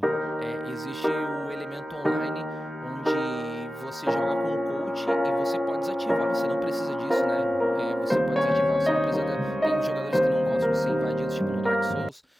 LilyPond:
<<
  \new Staff \with { instrumentName = "Grand piano" } { \time 4/4 \key ees \mixolydian \tempo 4 = 119 << { r1 | r1 | r1 | r2. <bes bes'>4 |
<c' c''>8 <des' des''>4 <ees' ees''>4. <ees' ees''>4 | <c' c''>4 <bes bes'>4. r8 <bes bes'>4 | } \\ { <ees' g' bes'>4. r8 <ees' g' bes'>4. r8 | <ees' g' bes'>4. r8 <ees' g' bes'>4. r8 | <des' f' bes'>4. r8 <des' f' bes'>4. r8 | <des' f' bes'>4. r8 <c' des' f' bes'>4. r8 |
r1 | r1 | } >> }
  \new Staff \with { instrumentName = "Grand piano" } { \clef bass \time 4/4 \key ees \mixolydian <ees, ees>1 | <ees, ees>1 | <bes,, bes,>1 | <bes,, bes,>1 |
<g bes ees'>4. r8 <g bes ees'>8 r4. | <g bes ees'>4. <g bes ees'>8 r2 | }
  \new Staff \with { instrumentName = "Fingered electric bass" } { \clef bass \time 4/4 \key ees \mixolydian r1 | r1 | r1 | r1 |
ees,8. ees,16 ees,4. des,4 r8 | ees,8. ees,16 ees,4. g,4 aes,,8 | }
>>